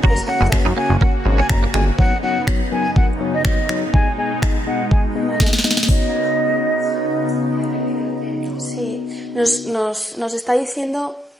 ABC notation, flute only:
X:1
M:4/4
L:1/16
Q:1/4=123
K:B
V:1 name="Flute"
a2 f2 z2 g2 f z2 g a z g z | f2 f2 z2 g2 f z2 d d3 z | g2 g2 z2 f2 g z2 d2 z3 | d12 z4 |
z16 |]